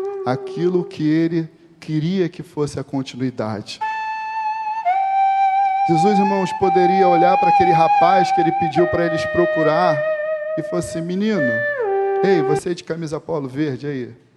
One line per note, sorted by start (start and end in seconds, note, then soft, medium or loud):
0.00 0.83 G4 medium
3.80 4.81 A5 medium
4.84 6.11 G5 medium
6.10 6.29 G#5 medium
6.29 6.60 A5 medium
6.61 7.35 G5 loud
7.35 7.55 G#5 loud
7.55 7.77 G5 loud
7.77 7.97 G#5 loud
7.97 8.70 G5 loud
8.74 10.97 D#5 medium
8.74 8.79 G5 medium
11.34 11.85 D5 medium
11.84 12.59 G4 medium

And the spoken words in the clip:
aquilo que ele queria que fosse a continuidade. Jesus, irmãos, poderia olhar para aquele rapaz que ele pediu para eles procurar e fosse assim, menino, ei, você é de camisa polo verde aí,